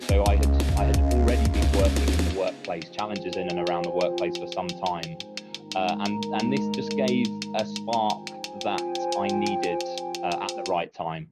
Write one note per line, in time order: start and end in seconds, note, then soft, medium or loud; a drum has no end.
0.00 2.28 C#4 medium
0.00 2.28 G#4 medium
0.00 2.28 D#5 medium
0.00 2.28 F5 medium
0.09 kick loud
0.09 closed hi-hat medium
0.26 0.76 C#2 loud
0.26 kick medium
0.26 closed hi-hat medium
0.43 closed hi-hat medium
0.60 snare loud
0.60 closed hi-hat medium
0.69 kick medium
0.77 1.61 C#2 medium
0.77 closed hi-hat medium
0.94 kick loud
0.94 closed hi-hat loud
1.11 closed hi-hat medium
1.28 snare loud
1.28 closed hi-hat medium
1.45 kick loud
1.45 closed hi-hat medium
1.54 snare soft
1.62 2.12 C#2 loud
1.62 kick medium
1.62 snare medium
1.62 closed hi-hat loud
1.74 snare medium
1.79 kick loud
1.79 closed hi-hat medium
1.85 snare medium
1.96 snare medium
1.96 closed hi-hat loud
2.08 snare loud
2.13 2.29 D#2 loud
2.13 closed hi-hat medium
2.19 snare loud
2.31 5.01 F4 medium
2.31 5.01 C5 medium
2.31 5.01 G5 medium
2.31 5.01 G#5 medium
2.31 closed hi-hat loud
2.48 closed hi-hat medium
2.65 closed hi-hat medium
2.82 closed hi-hat medium
2.99 closed hi-hat medium
3.16 closed hi-hat medium
3.33 closed hi-hat medium
3.50 closed hi-hat medium
3.67 closed hi-hat medium
3.84 closed hi-hat medium
4.01 closed hi-hat medium
4.18 closed hi-hat medium
4.35 closed hi-hat medium
4.52 closed hi-hat medium
4.69 closed hi-hat medium
4.86 closed hi-hat medium
5.03 7.73 G#3 medium
5.03 7.73 D#4 medium
5.03 7.73 A#4 medium
5.03 7.73 A#5 medium
5.03 closed hi-hat medium
5.20 closed hi-hat medium
5.37 closed hi-hat medium
5.54 closed hi-hat medium
5.72 closed hi-hat medium
5.89 closed hi-hat medium
6.06 closed hi-hat medium
6.23 closed hi-hat medium
6.40 closed hi-hat medium
6.57 closed hi-hat medium
6.74 closed hi-hat medium
6.91 closed hi-hat medium
7.08 closed hi-hat medium
7.25 closed hi-hat medium
7.42 closed hi-hat medium
7.59 closed hi-hat medium
7.76 10.46 F4 medium
7.76 10.46 C5 medium
7.76 10.46 G5 medium
7.76 10.46 G#5 medium
7.76 closed hi-hat medium
7.93 closed hi-hat medium
8.10 closed hi-hat medium
8.27 closed hi-hat medium
8.44 closed hi-hat medium
8.61 closed hi-hat medium
8.78 closed hi-hat medium
8.95 closed hi-hat medium
9.12 closed hi-hat medium
9.29 closed hi-hat medium
9.46 closed hi-hat medium
9.63 closed hi-hat medium
9.81 closed hi-hat medium
9.98 closed hi-hat medium
10.15 closed hi-hat medium
10.32 closed hi-hat medium
10.49 10.82 C#4 medium
10.49 10.82 G#4 medium
10.49 10.82 D#5 medium
10.49 10.82 F5 medium
10.49 closed hi-hat loud
10.66 closed hi-hat medium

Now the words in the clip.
So I had I had already been working in the workplace, challenges in and around the workplace for some time, uh, and and this just gave a spark that I needed uh, at the right time.